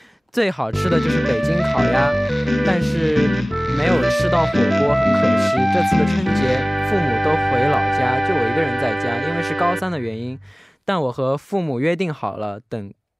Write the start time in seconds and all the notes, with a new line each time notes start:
0.73 G1 A4, long guiro
0.90 D2, high conga
1.08 D4 G4 B4, high conga, short guiro
1.25 D5, short guiro
1.43 D2, long guiro
1.60 E5
1.77 B1 D4 G4 B4 E5, high conga, short guiro
1.94 D5, short guiro
2.12 G1, long guiro
2.29 D2 B4
2.45 D4 G4 B4, high conga, short guiro
2.65 low conga, short guiro
2.81 D2, long guiro
3.15 B1 D4 G4 B4, high conga, low conga, short guiro
3.33 short guiro
3.51 E1 A4, long guiro
3.68 B1
3.84 E4 G4 B4, high conga, short guiro
4.02 D5, short guiro
4.19 B1, long guiro
4.36 E5
4.53 G2 E4 G4 B4 D5, high conga, short guiro
4.71 E5, short guiro
4.88 C2 E5, long guiro
5.05 G2, high conga
5.22 E4 G4 C5, high conga, short guiro
5.41 short guiro
5.57 G2 G5, long guiro
5.91 E2 E4 G4 C5, high conga, low conga, short guiro
6.09 short guiro
6.26 G1 D4 G4 B4 G5, low conga, long guiro